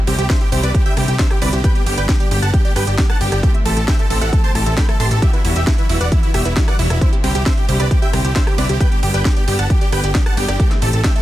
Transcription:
0.07 C2 D3 G3 C4 E4 G4, open hi-hat, ride
0.19 C2 G4, closed hi-hat
0.30 D3 G3 C4 E4 C5 E5, kick, snare, closed hi-hat
0.41 G4, closed hi-hat
0.52 C2 D3 G3 C4 E4 G4 C5, open hi-hat, ride
0.63 C2 G4 B4 D5, closed hi-hat
0.74 D3 G3 C4 E4 G4, kick, closed hi-hat
0.86 G4 E5 G5, closed hi-hat
0.97 C2 D3 G3 C4 E4 G4, cross-stick, open hi-hat, ride
1.08 C2 G4, closed hi-hat
1.19 D3 G3 C4 E4 C5 E5, kick, snare, closed hi-hat
1.30 G4, cross-stick, closed hi-hat
1.42 C2 D3 G3 C4 E4 B4 D5, open hi-hat, ride
1.53 C2 G4, closed hi-hat
1.64 D3 G3 B3 G4 B4 G5, kick, closed hi-hat
1.75 G4, closed hi-hat
1.86 G1 D3 G3 B3 G4 G5, open hi-hat, ride
1.98 G1 B4 D5 G5, closed hi-hat
2.09 D3 G3 B3 G4, kick, snare, closed hi-hat
2.20 G4 D5, closed hi-hat
2.31 G1 D3 G3 B3 G4, open hi-hat, ride
2.42 G1 F#5 A5, closed hi-hat
2.54 D3 G3 B3 G4 G5, kick, closed hi-hat
2.65 G4 D5, closed hi-hat
2.76 G1 D3 G3 B3 G4 B4 G5, cross-stick, open hi-hat, ride
2.87 G1 G4 D5, closed hi-hat
2.98 D3 G3 B3 G4, kick, snare, closed hi-hat
3.10 F#5 A5, cross-stick, closed hi-hat
3.21 G1 D3 G3 B3 G4 G5, open hi-hat, ride
3.32 G1 G4 D5, cross-stick, closed hi-hat
3.43 E3 A3 C4 G4 A4, kick, closed hi-hat
3.54 E5, closed hi-hat
3.65 A1 E3 A3 C4 G4 A4, open hi-hat, ride
3.77 A1 A4, closed hi-hat
3.88 E3 A3 C4 G4 E5 G5 A5, kick, snare, closed hi-hat
3.99 A4 E5, closed hi-hat
4.10 A1 E3 A3 C4 G4 A4, open hi-hat, ride
4.21 A1 A4 E5 F#5, closed hi-hat
4.33 E3 A3 C4 G4 A4, kick, closed hi-hat
4.44 C5 A5, closed hi-hat
4.55 A1 E3 A3 C4 G4 A4 A5, cross-stick, open hi-hat, ride
4.66 A1 A4 E5, closed hi-hat
4.77 E3 A3 C4 G4 A4 G5 B5, kick, snare, closed hi-hat
4.89 A4 E5, cross-stick, closed hi-hat
5.00 A1 E3 A3 C4 G4 A4 A5 C6, open hi-hat, ride
5.11 A1 A4, closed hi-hat
5.22 E3 G3 B3 E4 F#4 G4 E5, kick, closed hi-hat
5.33 E4 B4, closed hi-hat
5.45 E1 E3 G3 B3 E4 F#4, open hi-hat, ride
5.56 E1 G4 E5, closed hi-hat
5.67 E3 G3 B3 E4 F#4 E5, kick, snare, closed hi-hat
5.78 E4 B4, closed hi-hat
5.89 E1 E3 G3 B3 E4 F#4, open hi-hat, ride
6.01 E1 B4 D5 F#5, closed hi-hat
6.12 E3 G3 B3 E4 F#4, kick, closed hi-hat
6.23 E4, closed hi-hat
6.34 E1 E3 G3 B3 F#4 G4 E5, cross-stick, open hi-hat, ride
6.45 E1 E4 B4, closed hi-hat
6.57 E3 G3 B3 E4 F#4, kick, snare, closed hi-hat
6.68 B4 D5 F#5, cross-stick, closed hi-hat
6.79 E1 E3 G3 B3 E4 F#4, open hi-hat, ride
6.90 E1 E4, cross-stick, closed hi-hat
7.01 D3 G3 C4 E4 C5, kick, closed hi-hat
7.13 G4, closed hi-hat
7.24 C2 D3 G3 C4 E4 G4, open hi-hat, ride
7.35 C2 G4, closed hi-hat
7.46 D3 G3 C4 E4 C5 E5, kick, snare, closed hi-hat
7.57 G4, closed hi-hat
7.69 C2 D3 G3 C4 E4 G4 C5, open hi-hat, ride
7.80 C2 G4 B4 D5, closed hi-hat
7.91 D3 G3 C4 E4 G4, kick, closed hi-hat
8.02 G4 E5 G5, closed hi-hat
8.13 C2 D3 G3 C4 E4 G4, cross-stick, open hi-hat, ride
8.24 C2 G4, closed hi-hat
8.36 D3 G3 C4 E4 C5 E5, kick, snare, closed hi-hat
8.47 G4, cross-stick, closed hi-hat
8.58 C2 D3 G3 C4 E4 B4 D5, open hi-hat, ride
8.69 C2 G4, closed hi-hat
8.80 D3 G3 B3 G4 B4 G5, kick, closed hi-hat
8.92 G4, closed hi-hat
9.03 G1 D3 G3 B3 G4 G5, open hi-hat, ride
9.14 G1 B4 D5 G5, closed hi-hat
9.25 D3 G3 B3 G4, kick, snare, closed hi-hat
9.36 G4 D5, closed hi-hat
9.48 G1 D3 G3 B3 G4, open hi-hat, ride
9.59 G1 F#5 A5, closed hi-hat
9.70 D3 G3 B3 G4 G5, kick, closed hi-hat
9.81 G4 D5, closed hi-hat
9.92 G1 D3 G3 B3 G4 B4 G5, cross-stick, open hi-hat, ride
10.04 G1 G4 D5, closed hi-hat
10.15 D3 G3 B3 G4, kick, snare, closed hi-hat
10.26 F#5 A5, cross-stick, closed hi-hat
10.37 G1 D3 G3 B3 G4 G5, open hi-hat, ride
10.48 G1 G4 D5, cross-stick, closed hi-hat
10.60 E3 A3 C4 G4 A4, kick, closed hi-hat
10.71 E5, snare, closed hi-hat
10.82 A1 E3 A3 C4 G4 A4, open hi-hat, ride
10.93 A1 A4, closed hi-hat
11.04 E3 A3 C4 G4 E5 G5 A5, kick, snare, closed hi-hat
11.16 A4 E5, closed hi-hat

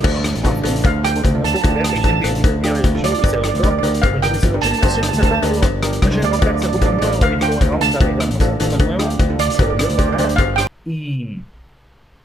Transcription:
Already playing: D5
0.03 D2 D4 F4 A4, kick, crash, cowbell
0.24 cross-stick, closed hi-hat
0.35 A1, closed hi-hat
0.44 D4 F4 A4, kick, closed hi-hat, cowbell
0.64 A1 D4 F4 A4, closed hi-hat, cowbell
0.76 closed hi-hat
0.84 D2 F5, kick, closed hi-hat, cowbell
1.04 D4 F4 A4 G5, cross-stick, closed hi-hat
1.15 closed hi-hat
1.24 D2, kick, closed hi-hat, cowbell
1.35 D4 F4 A4
1.44 D2 A5, closed hi-hat
1.53 A5, closed hi-hat
1.61 D2 D4 F4 G4 A5, kick, closed hi-hat, cowbell
1.68 A5
1.76 A5
1.82 A5, cross-stick, closed hi-hat
1.89 A5
1.95 A1 A5, closed hi-hat
2.04 D4 F4 A4 A5, kick, closed hi-hat, cowbell
2.13 A5
2.24 A1 D4 F4 A4, closed hi-hat, cowbell
2.35 closed hi-hat
2.44 D2, kick, closed hi-hat, cowbell
2.64 D4 F4 G4, cross-stick, closed hi-hat
2.75 closed hi-hat
2.84 D2, kick, closed hi-hat, cowbell
2.95 D4 F4 A4
3.03 D2 D5, closed hi-hat
3.12 D5, closed hi-hat
3.19 D5
3.24 G1 D4 G4 A#4 D5, kick, closed hi-hat, cowbell
3.35 D5
3.42 D5, cross-stick, closed hi-hat
3.49 D5
3.54 D2 D5, closed hi-hat
3.63 D4 G4 A#4 D5, kick, closed hi-hat, cowbell
3.71 D5
3.79 D5
3.83 D2 D4 G4 A#4 D5, closed hi-hat, cowbell
3.94 closed hi-hat
4.02 G1 F5, kick, closed hi-hat, cowbell
4.22 D4 G4 A#4 G5, cross-stick, closed hi-hat
4.34 closed hi-hat
4.43 G1, kick, closed hi-hat, cowbell
4.54 D4 G4 A#4
4.62 G1 A5, closed hi-hat
4.71 A5, closed hi-hat
4.79 A5, cowbell
4.83 G1 D4 G4 C5 A5, kick, closed hi-hat
4.95 A5
5.02 A5, cross-stick, closed hi-hat
5.09 A5
5.13 D2 A5, closed hi-hat
5.22 D4 G4 A#4 A5, kick, closed hi-hat, cowbell
5.32 A5
5.42 D2 D4 G4 A#4, closed hi-hat, cowbell
5.53 closed hi-hat
5.62 G1, kick, cross-stick, closed hi-hat, cowbell
5.82 D4 G4 A#4, cross-stick, closed hi-hat
5.93 closed hi-hat
6.02 C2, kick, cross-stick, closed hi-hat, cowbell
6.12 D4 G4 C5
6.22 D2 D5, closed hi-hat
6.31 D5, closed hi-hat
6.39 D2 D4 F4 A4 D5, kick, closed hi-hat, cowbell
6.46 D5
6.54 D5
6.61 D5, cross-stick, closed hi-hat
6.69 A1 D5, closed hi-hat
6.78 D4 F4 D5, closed hi-hat
6.82 A4, kick, cowbell
6.86 D5
6.92 D5
6.99 A1 D4 F4 A4 D5, closed hi-hat, cowbell
7.07 D5
7.12 closed hi-hat
7.21 D2 F5, kick, closed hi-hat, cowbell
7.41 D4 F4 C5 G5, cross-stick, closed hi-hat
7.52 closed hi-hat
7.61 D2, kick, closed hi-hat, cowbell
7.72 D4 F4 A4
7.81 D2 A5, closed hi-hat
7.91 closed hi-hat
8.01 D2 D4 F4 G4, kick, closed hi-hat, cowbell
8.20 cross-stick, closed hi-hat
8.31 A1, closed hi-hat
8.40 D4 F4 A4, kick, closed hi-hat, cowbell
8.60 A1 D4 F4 A4, closed hi-hat, cowbell
8.70 closed hi-hat
8.79 D2, kick, closed hi-hat, cowbell
8.99 D4 F4 G4, cross-stick, closed hi-hat
9.10 closed hi-hat
9.19 D2, kick, closed hi-hat, cowbell
9.29 D4 F4 A4
9.39 D2 D5, closed hi-hat
9.47 D5, closed hi-hat
9.55 D5
9.59 G1 D4 G4 A#4 D5, kick, closed hi-hat, cowbell
9.70 D5
9.77 D5, cross-stick, closed hi-hat
9.84 D5
9.89 D2 D5, closed hi-hat
9.98 D4 G4 C5 D5, kick, closed hi-hat, cowbell
10.06 D5
10.13 D5
10.18 D2 D4 G4 C5 D5, closed hi-hat, cowbell
10.29 closed hi-hat
10.36 G1 F5, kick, closed hi-hat, cowbell
10.56 D4 G4 C5 G5, cross-stick, closed hi-hat

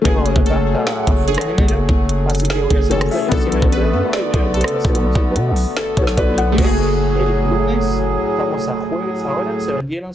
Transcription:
0.02 F#1 F#3 A3 C#4 G#4, kick, closed hi-hat
0.06 F#4 G#4
0.26 closed hi-hat
0.36 F#1, kick
0.46 A4, closed hi-hat
0.87 F#5, snare, closed hi-hat
1.07 F#1, kick, closed hi-hat
1.28 G#4, closed hi-hat
1.34 cross-stick, closed hi-hat
1.41 closed hi-hat
1.58 F#1, kick
1.68 closed hi-hat
1.89 F#1, kick
2.09 closed hi-hat
2.30 closed hi-hat
2.35 closed hi-hat
2.40 closed hi-hat
2.45 closed hi-hat
2.50 G#4, snare, closed hi-hat
2.70 F#1, kick, closed hi-hat
2.89 A3 C#4 F#4 G#4 A4 C#5, closed hi-hat
3.01 cross-stick, closed hi-hat
3.11 E5, open hi-hat
3.28 B1 D3 A3 B3 D4 A4, kick, closed hi-hat
3.33 F#4 A4
3.52 closed hi-hat
3.62 A1, kick
3.72 B4, closed hi-hat
3.93 F#2
4.13 D5, snare, closed hi-hat
4.34 B1, kick, closed hi-hat
4.54 A4, closed hi-hat
4.61 cross-stick, closed hi-hat
4.68 closed hi-hat
4.85 B1, kick
4.95 closed hi-hat
5.15 B1, kick
5.36 B2, closed hi-hat
5.51 B1
5.56 open hi-hat
5.77 A4, snare, closed hi-hat
5.97 B1 C#5, kick, closed hi-hat
6.07 snare
6.17 B1 B4 D5, kick, closed hi-hat
6.38 F#5, closed hi-hat
6.52 A3
6.58 F#1 A2 F#3 F#4 G#4, kick, crash
6.64 G#4

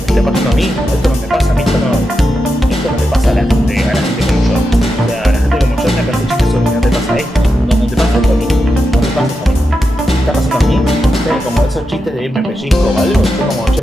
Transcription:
0.08 G1 G3 A#3 F4 A4, kick, closed hi-hat
0.25 muted clean electric guitar stroke
0.35 C4, snare, closed hi-hat
0.52 A1 A#3, kick, closed hi-hat
0.61 snare
0.78 A#1 D4
0.87 A#1, muted clean electric guitar stroke, closed hi-hat
1.04 C4, kick, closed hi-hat
1.14 closed hi-hat
1.31 F4
1.40 G1, muted clean electric guitar stroke, kick, closed hi-hat
1.57 D4, closed hi-hat
1.66 G1 G3 A#3 F4 A4, muted clean electric guitar stroke, snare
1.93 A1 C4, closed hi-hat
2.10 F4, closed hi-hat
2.18 A#1 D3 A#3 C4 A4, kick, closed hi-hat
2.36 muted clean electric guitar stroke
2.45 D4, closed hi-hat
2.62 C2 C4, kick, closed hi-hat
2.71 snare
2.88 D2 D4
2.98 D2, muted clean electric guitar stroke, closed hi-hat
3.15 C4, kick, closed hi-hat
3.24 C2 D3 A#3 C4 F4, kick, closed hi-hat
3.50 C2 A3, kick, closed hi-hat
3.67 closed hi-hat
3.77 C2, muted clean electric guitar stroke, snare
3.93 D2 G3, snare
4.03 C4, snare
4.20 C2, snare
4.29 A#1 F3 A#3 D4 A4, kick, crash
4.46 muted clean electric guitar stroke
4.55 C4, closed hi-hat
4.72 A#1 A#3, kick, closed hi-hat
4.82 A#2, snare
4.99 A#2 D4
5.08 muted clean electric guitar stroke, closed hi-hat
5.25 A#1 C4, kick, closed hi-hat
5.34 C2, closed hi-hat
5.52 F4
5.61 muted clean electric guitar stroke, kick, closed hi-hat
5.78 D4, closed hi-hat
5.87 A#1, muted clean electric guitar stroke, snare
6.13 A1 C4, closed hi-hat
6.30 F4, closed hi-hat
6.39 A#1 F3 A#3 D4 A4, kick, closed hi-hat
6.56 muted clean electric guitar stroke
6.66 D4, closed hi-hat
6.83 A#1 C4, kick, closed hi-hat
6.92 A#2, snare
7.09 A#2 F4
7.19 muted clean electric guitar stroke, closed hi-hat
7.35 A#1 D4, kick, closed hi-hat
7.45 C2, kick, closed hi-hat
7.71 A3, kick, closed hi-hat
7.88 closed hi-hat
7.97 A#1 A4 F5, muted clean electric guitar stroke, snare
8.15 A#3 F4 D5
8.24 A1 A3 D4 A#4, kick, closed hi-hat
8.40 C4 A4, closed hi-hat
8.50 C2 E3 A#3 D4 A4, kick, closed hi-hat
8.67 muted clean electric guitar stroke
8.76 C4, closed hi-hat
8.93 C2 A#3, kick, closed hi-hat
9.02 C3, snare
9.20 C3 D4
9.29 muted clean electric guitar stroke, closed hi-hat
9.46 C2 C4, kick, closed hi-hat
9.55 D2, closed hi-hat
9.72 E4
9.81 muted clean electric guitar stroke, kick, closed hi-hat
9.99 D4, closed hi-hat
10.08 C2, muted clean electric guitar stroke, snare
10.34 A#1 C4, closed hi-hat
10.51 E4, closed hi-hat
10.60 C2 E3 A#3 D4 A4, kick, closed hi-hat
10.78 muted clean electric guitar stroke
10.86 D4, snare, closed hi-hat
11.04 C2 C4, kick, closed hi-hat
11.13 C3, snare
11.30 C3 E4
11.40 muted clean electric guitar stroke, open hi-hat
11.57 C2 D4, kick, closed hi-hat
11.92 G3
12.19 muted clean electric guitar stroke
12.36 A3
12.45 G3
12.71 F1 G3 C4 F4 C5, kick, crash, tambourine
12.89 muted clean electric guitar stroke
12.98 F2 C4, closed hi-hat, tambourine
13.15 F2 A3, kick, closed hi-hat
13.24 snare, tambourine
13.41 D4
13.50 muted clean electric guitar stroke, closed hi-hat, tambourine
13.67 C4, kick, closed hi-hat

